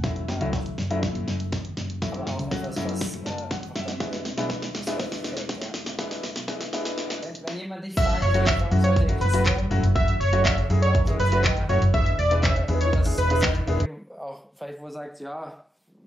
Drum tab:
CC |----------------|----------------|----------------|----------------|
HH |-x-x-x-x-x-x-x-x|-x-x-x-x-x-x-x-x|-xox-xox-xox-xox|-xox-xox-xox----|
SH |----------------|----------------|----------------|xxxxxxxxxxxx----|
CP |----------------|----------------|----------------|----------------|
SD |o-o-o-o-o-o-o-o-|o-o-o-o-o-o-o-oo|oooooooooooooooo|oooooooooo--o---|
BD |o---o---o---o---|o---o---o---o---|o---o---o---o---|o---o-------o---|

CC |x---------------|----------------|----------------|
HH |-xox-xox-xox-xox|-xox-xox-xox-xox|-xox-xox-xox-xox|
SH |xxxxxxxxxxxxxxxx|xxxxxxxxxxxxxxxx|xxxxxxxxxxxxxxxx|
CP |----x-------x---|----x-------x---|----x-------x---|
SD |----o-------o---|----o-------o---|----o-------o---|
BD |o---o---o---o---|o---o---o---o---|o---o---o---o---|